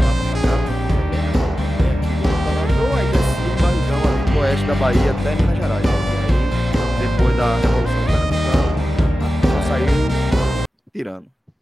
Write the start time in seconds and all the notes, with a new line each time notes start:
Already playing: A#2 D3 F3 D4
0.00 A#1 F3 C4 D4 C5
0.20 A#1 D3 F3 C4 D4, open hi-hat, tambourine
0.35 G#4
0.43 F3, kick, snare, closed hi-hat, tambourine
0.54 F3 C4 D4
0.66 A#1 C4 G4, open hi-hat, tambourine
0.89 D#2 D#3 G3 A#3 D4, kick, closed hi-hat, tambourine
1.11 D#2 D#3 G3 A#3 D4, open hi-hat, tambourine
1.34 D#2 D4, kick, snare, closed hi-hat, tambourine
1.56 D2 D#3 G3 A#3 D4, open hi-hat, tambourine
1.78 D#2 D#3 G3 A#3 D4, kick, closed hi-hat, tambourine
2.01 D#2 D#3 G3 A#3 D4, open hi-hat, tambourine
2.24 D#2 G3 G4, kick, snare, closed hi-hat, tambourine
2.34 G3 A#3 D4
2.47 D#2 G#3, open hi-hat, tambourine
2.59 A#3
2.68 C2 C3 G3 A#3 D#4 A#4, kick, closed hi-hat, tambourine
2.90 C2 C3 G3 A#3 D#4, open hi-hat, tambourine
3.13 C2 D#4 C5, kick, snare, closed hi-hat, tambourine
3.35 A#1 C3 G3 A#3 D#4, open hi-hat
3.57 C2 C3 G3 A#3 D#4 C5, kick, closed hi-hat
3.80 C2 C3 G3 A#3, open hi-hat, tambourine
3.84 D#4
3.91 G#4
4.04 G3, kick, snare, closed hi-hat, tambourine
4.15 G3 A#3 D#4
4.25 G1 G2 D3 F3 B3 D4 G4, kick, tambourine, crash
4.50 G2, closed hi-hat, tambourine
4.71 G1 D3 F3 B3 D4, open hi-hat, tambourine
4.93 G1 C4, kick, snare, closed hi-hat, tambourine
5.07 D4
5.16 G1 D3 F3 B3 D4, open hi-hat, tambourine
5.39 G1 D3 F3 B3 D4, kick, closed hi-hat, tambourine
5.61 G1 D3 F3 B3 D4, open hi-hat, tambourine
5.83 G1 F3 D5, kick, snare, closed hi-hat, tambourine
5.95 F3 B3 D4
6.07 G1 B3, open hi-hat, tambourine
6.28 A#1 A#2 D3 F3 C4 D4 C5, kick, closed hi-hat, tambourine
6.51 A#1 D3 F3 C4 D4, open hi-hat, tambourine
6.73 A#1 D4 C5, kick, snare, closed hi-hat, tambourine
6.95 G#1 D3 F3 C4 D4, open hi-hat, tambourine
7.18 A#1 D3 F3 C4 D4 A#4, kick, closed hi-hat, tambourine
7.41 A#1 D3 F3 C4 D4, open hi-hat, tambourine
7.63 A#1 F3, kick, snare, closed hi-hat, tambourine
7.74 F3 C4 D4
7.85 A#1 C4 C5, open hi-hat, tambourine
8.07 D#2 D#3 G3 A#3 D4 D#5, kick, closed hi-hat, tambourine
8.30 D#2 D#3 G3 A#3 D#5, open hi-hat, tambourine
8.52 D#2 D4, kick, snare, closed hi-hat, tambourine
8.76 D2 D#3 G3 A#3 D4, open hi-hat
8.98 D#2 D#3 G3 A#3 D4, kick, closed hi-hat, tambourine
9.20 D#2 D#3 G3 A#3 D4, open hi-hat, tambourine
9.42 D#2 G3 G4, kick, snare, closed hi-hat, tambourine
9.54 G3 A#3 D4
9.65 D#2 A#3, open hi-hat, tambourine
9.87 C2 C3 G3 A#3 D#4 A#4, kick, closed hi-hat, tambourine
10.09 C2 C3 G3 A#3 D#4 A#4, open hi-hat, tambourine
10.32 C2 D#4 C5, kick, snare, closed hi-hat, tambourine
10.53 A#1 C3 G3 A#3 D#4, open hi-hat, tambourine